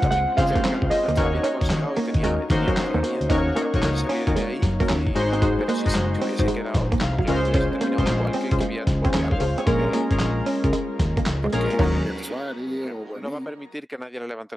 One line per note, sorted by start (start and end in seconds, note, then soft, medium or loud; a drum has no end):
0.00 0.09 C#3 loud
0.00 0.38 G#3 loud
0.00 0.38 C4 medium
0.00 0.38 C#4 medium
0.00 0.39 F4 medium
0.00 0.39 C5 loud
0.00 kick loud
0.00 closed hi-hat medium
0.11 0.24 C#2 medium
0.11 0.25 G#3 medium
0.11 0.38 F#5 loud
0.11 closed hi-hat medium
0.11 tambourine medium
0.37 0.51 C#3 loud
0.37 1.02 G#3 medium
0.37 1.02 C4 medium
0.37 0.57 C#4 medium
0.37 1.02 C#4 medium
0.37 0.57 F4 medium
0.37 1.02 F4 medium
0.37 0.57 G#4 medium
0.37 0.57 C5 medium
0.37 1.02 C5 medium
0.37 0.92 F5 loud
0.37 muted clean electric guitar stroke soft
0.37 kick loud
0.37 snare medium
0.37 closed hi-hat medium
0.37 tambourine medium
0.55 0.62 A#3 medium
0.55 kick loud
0.55 closed hi-hat medium
0.64 0.78 C4 medium
0.64 muted fingered electric bass stroke soft
0.64 snare loud
0.64 clap loud
0.64 closed hi-hat medium
0.64 tambourine medium
0.82 0.89 C#2 medium
0.82 kick loud
0.90 1.10 C#4 medium
0.90 1.10 F4 medium
0.90 1.10 G#4 medium
0.90 1.10 C5 medium
0.90 2.99 D#5 medium
0.90 muted clean electric guitar stroke soft
0.90 open hi-hat medium
0.90 tambourine medium
1.08 1.15 D2 medium
1.08 1.16 A#3 medium
1.08 closed hi-hat soft
1.17 1.37 D#2 loud
1.17 1.99 A#3 medium
1.17 1.42 C#4 medium
1.17 1.99 C#4 medium
1.17 1.31 D#4 medium
1.17 1.42 D#4 medium
1.17 2.00 D#4 medium
1.17 1.42 F#4 medium
1.17 2.00 F#4 medium
1.17 1.43 A#4 loud
1.17 2.00 C#5 medium
1.17 kick loud
1.17 closed hi-hat medium
1.17 tambourine medium
1.35 muted clean electric guitar stroke soft
1.43 1.58 C#4 medium
1.43 closed hi-hat medium
1.43 tambourine medium
1.61 1.68 D#2 medium
1.61 kick medium
1.61 closed hi-hat medium
1.70 1.84 D#3 loud
1.70 snare loud
1.70 clap medium
1.70 closed hi-hat medium
1.70 tambourine medium
1.96 2.11 A#3 medium
1.96 muted fingered electric bass stroke soft
1.96 open hi-hat medium
2.14 2.21 D#3 loud
2.14 kick loud
2.14 closed hi-hat medium
2.23 2.37 D#2 medium
2.23 2.37 G#3 medium
2.23 2.43 C#4 medium
2.23 2.43 D#4 medium
2.23 2.43 F#4 medium
2.23 2.43 A#4 medium
2.23 closed hi-hat medium
2.23 tambourine medium
2.50 2.63 D#3 loud
2.50 3.14 A#3 medium
2.50 3.14 C#4 medium
2.50 3.14 D#4 medium
2.50 3.14 F#4 medium
2.50 3.15 C5 loud
2.50 muted clean electric guitar stroke soft
2.50 kick loud
2.50 snare medium
2.50 closed hi-hat medium
2.50 tambourine medium
2.68 2.75 F#3 medium
2.68 2.80 C#4 medium
2.68 2.80 D#4 medium
2.68 2.80 F#4 medium
2.68 2.80 A#4 medium
2.68 kick loud
2.68 closed hi-hat medium
2.77 muted fingered electric bass stroke soft
2.77 muted clean electric guitar stroke soft
2.77 snare loud
2.77 clap medium
2.77 closed hi-hat medium
2.77 tambourine medium
2.94 3.01 D#2 medium
2.94 3.01 A#3 medium
3.03 3.17 A#3 medium
3.03 closed hi-hat medium
3.03 tambourine medium
3.21 3.27 D2 medium
3.21 closed hi-hat medium
3.30 3.50 D#2 loud
3.30 3.62 A#3 medium
3.30 3.49 C#4 loud
3.30 3.44 D#4 medium
3.30 3.49 D#4 medium
3.30 3.62 D#4 medium
3.30 3.49 F#4 medium
3.30 3.62 F#4 medium
3.30 3.49 A#4 loud
3.30 3.62 C#5 loud
3.30 kick loud
3.30 closed hi-hat medium
3.30 tambourine medium
3.47 muted clean electric guitar stroke soft
3.56 3.70 A#3 medium
3.56 3.76 C#4 medium
3.56 3.76 D#4 medium
3.56 3.76 F#4 medium
3.56 3.76 A#4 medium
3.56 closed hi-hat medium
3.56 tambourine medium
3.74 3.81 A#1 medium
3.74 4.55 A#3 medium
3.74 4.55 D#4 medium
3.74 4.55 F#4 medium
3.74 4.56 C#5 medium
3.74 kick loud
3.74 closed hi-hat medium
3.83 4.03 C#2 loud
3.83 snare medium
3.83 clap medium
3.83 closed hi-hat medium
3.83 tambourine medium
4.09 4.23 C#4 medium
4.09 open hi-hat medium
4.27 4.34 D#2 loud
4.27 4.39 C#4 medium
4.27 4.39 D#4 medium
4.27 4.39 F#4 medium
4.27 4.40 A#4 medium
4.27 kick loud
4.27 closed hi-hat medium
4.36 4.50 G#3 medium
4.36 closed hi-hat medium
4.36 tambourine medium
4.62 4.82 F#2 medium
4.62 muted clean electric guitar stroke medium
4.62 kick loud
4.62 snare medium
4.62 closed hi-hat medium
4.62 tambourine medium
4.80 4.87 A#3 medium
4.80 4.92 C#4 medium
4.80 4.92 D#4 medium
4.80 4.92 F#4 medium
4.80 4.92 A#4 medium
4.80 kick loud
4.80 closed hi-hat medium
4.89 5.09 D#2 medium
4.89 5.03 C#4 medium
4.89 snare loud
4.89 clap medium
4.89 closed hi-hat medium
4.89 tambourine medium
5.07 kick medium
5.15 5.55 G#1 loud
5.15 5.68 G#3 loud
5.15 5.35 D#4 medium
5.15 5.69 D#4 medium
5.15 5.35 F#4 medium
5.15 5.69 F#4 medium
5.15 5.35 G#4 medium
5.15 5.35 C5 medium
5.15 5.69 C5 loud
5.15 muted clean electric guitar stroke soft
5.15 open hi-hat medium
5.15 tambourine medium
5.33 5.40 C4 medium
5.33 closed hi-hat medium
5.42 5.56 G#3 medium
5.42 5.61 D#4 medium
5.42 5.61 F#4 medium
5.42 5.61 G#4 medium
5.42 5.62 C5 loud
5.42 kick loud
5.42 closed hi-hat loud
5.42 tambourine medium
5.59 muted clean electric guitar stroke soft
5.68 5.82 A#3 medium
5.68 5.88 D#4 medium
5.68 5.88 F#4 medium
5.68 5.88 G#4 medium
5.68 5.88 C5 medium
5.68 closed hi-hat medium
5.68 tambourine medium
5.86 5.93 G#1 medium
5.86 6.67 G#3 medium
5.86 6.67 D#4 medium
5.86 6.67 F#4 medium
5.86 6.68 C5 medium
5.86 kick medium
5.86 closed hi-hat medium
5.95 6.15 F#1 loud
5.95 snare loud
5.95 clap medium
5.95 closed hi-hat medium
5.95 tambourine medium
6.22 6.36 C4 medium
6.22 open hi-hat medium
6.39 6.46 G#1 medium
6.39 6.52 D#4 medium
6.39 6.52 F#4 medium
6.39 6.52 G#4 medium
6.39 6.52 C5 medium
6.39 kick loud
6.39 closed hi-hat medium
6.48 6.62 G#3 medium
6.48 closed hi-hat medium
6.48 tambourine medium
6.74 6.95 A#1 medium
6.74 muted clean electric guitar stroke medium
6.74 kick loud
6.74 snare medium
6.74 closed hi-hat medium
6.74 tambourine medium
6.92 6.99 A#3 medium
6.92 kick loud
6.92 closed hi-hat medium
7.01 7.22 C2 medium
7.01 7.51 F5 medium
7.01 muted clean electric guitar stroke soft
7.01 snare loud
7.01 clap medium
7.01 closed hi-hat medium
7.01 tambourine medium
7.19 7.26 F#3 medium
7.19 kick medium
7.27 7.68 C#2 loud
7.27 7.81 G#3 medium
7.27 7.42 G#3 medium
7.27 7.81 C#4 medium
7.27 7.47 C#4 medium
7.27 7.47 F4 medium
7.27 7.81 F4 medium
7.27 7.47 G#4 medium
7.27 7.37 A#4 medium
7.27 7.48 C5 medium
7.27 open hi-hat medium
7.27 tambourine medium
7.35 7.85 C5 loud
7.45 closed hi-hat medium
7.54 7.74 C#4 medium
7.54 7.69 C#4 medium
7.54 7.74 F4 medium
7.54 7.74 G#4 medium
7.54 7.74 C5 loud
7.54 kick loud
7.54 closed hi-hat loud
7.54 tambourine medium
7.72 muted clean electric guitar stroke soft
7.81 7.95 A#3 medium
7.81 8.00 C#4 medium
7.81 8.00 F4 medium
7.81 8.00 G#4 medium
7.81 8.01 C5 medium
7.81 closed hi-hat medium
7.81 tambourine medium
7.98 8.05 C2 medium
7.98 8.79 G#3 medium
7.98 8.80 C#4 medium
7.98 8.80 F4 medium
7.98 8.80 C5 loud
7.98 kick medium
7.98 closed hi-hat medium
8.07 8.28 A#1 loud
8.07 snare loud
8.07 clap medium
8.07 closed hi-hat medium
8.07 tambourine medium
8.33 8.48 C4 medium
8.33 open hi-hat medium
8.51 8.58 C2 loud
8.51 8.64 C#4 medium
8.51 8.64 F4 medium
8.51 8.64 G#4 medium
8.51 8.64 C5 medium
8.51 kick loud
8.51 closed hi-hat medium
8.60 8.75 G#3 medium
8.60 closed hi-hat medium
8.60 tambourine medium
8.87 9.07 C#2 loud
8.87 muted clean electric guitar stroke soft
8.87 kick loud
8.87 snare medium
8.87 closed hi-hat medium
8.87 tambourine medium
9.04 9.12 C4 medium
9.04 9.17 C#4 medium
9.04 9.17 F4 medium
9.04 9.17 G#4 medium
9.04 9.17 C5 medium
9.04 kick loud
9.04 closed hi-hat medium
9.13 9.34 D#2 medium
9.13 9.28 C#4 medium
9.13 9.31 G#4 medium
9.13 9.31 C#5 medium
9.13 snare loud
9.13 clap medium
9.13 closed hi-hat medium
9.13 tambourine medium
9.31 9.57 C5 medium
9.31 9.57 F5 medium
9.31 kick medium
9.40 9.54 C#2 loud
9.40 9.60 C#4 medium
9.40 9.60 F4 medium
9.40 9.60 G#4 medium
9.40 9.60 C5 medium
9.40 muted clean electric guitar stroke soft
9.40 open hi-hat medium
9.40 tambourine medium
9.58 9.65 C4 medium
9.58 9.84 G#4 medium
9.58 9.84 C#5 medium
9.58 closed hi-hat medium
9.66 9.87 A#1 loud
9.66 9.99 G#3 medium
9.66 9.81 A#3 medium
9.66 9.86 C#4 medium
9.66 9.99 C#4 medium
9.66 9.86 F4 medium
9.66 9.99 F4 medium
9.66 9.86 G#4 medium
9.66 9.86 A#4 loud
9.66 9.99 A#4 loud
9.66 kick loud
9.66 closed hi-hat medium
9.66 tambourine medium
9.85 muted clean electric guitar stroke soft
9.93 10.07 A#3 medium
9.93 10.13 C#4 medium
9.93 10.13 F4 medium
9.93 10.13 G#4 medium
9.93 10.13 A#4 medium
9.93 closed hi-hat medium
9.93 tambourine medium
10.11 10.18 G#1 medium
10.11 10.92 G#3 medium
10.11 10.92 C#4 medium
10.11 10.92 F4 medium
10.11 10.93 A#4 medium
10.11 kick medium
10.11 closed hi-hat medium
10.20 10.40 A#1 loud
10.20 snare loud
10.20 clap medium
10.20 closed hi-hat medium
10.20 tambourine medium
10.46 10.61 C#4 medium
10.46 open hi-hat medium
10.64 10.71 C#2 medium
10.64 10.76 C#4 medium
10.64 10.76 F4 medium
10.64 10.76 G#4 medium
10.64 10.77 A#4 medium
10.64 kick loud
10.64 closed hi-hat medium
10.73 10.87 G#3 medium
10.73 closed hi-hat medium
10.73 tambourine medium
10.99 11.19 D#2 medium
10.99 muted clean electric guitar stroke medium
10.99 kick loud
10.99 snare medium
10.99 closed hi-hat medium
10.99 tambourine medium
11.17 11.24 A#3 medium
11.17 kick loud
11.17 closed hi-hat medium
11.26 11.46 C#2 medium
11.26 muted clean electric guitar stroke soft
11.26 snare loud
11.26 clap medium
11.26 closed hi-hat medium
11.26 tambourine medium
11.44 11.51 G#3 medium
11.52 11.66 A#1 medium
11.52 11.75 G#3 medium
11.52 11.67 A#3 medium
11.52 11.72 C#4 medium
11.52 11.75 C#4 medium
11.52 11.72 F4 medium
11.52 11.76 F4 medium
11.52 11.72 G#4 medium
11.52 11.72 A#4 medium
11.52 11.76 A#4 loud
11.52 closed hi-hat medium
11.52 tambourine medium
11.70 closed hi-hat medium
11.79 12.04 D#2 medium
11.79 12.04 F#3 medium
11.79 11.95 A#3 medium
11.79 12.00 C#4 medium
11.79 12.04 C#4 medium
11.79 12.01 D#4 medium
11.79 12.04 D#4 medium
11.79 12.01 F#4 medium
11.79 12.04 A#4 medium
11.79 12.01 A#4 medium
11.79 kick loud
11.79 floor tom loud
11.79 crash medium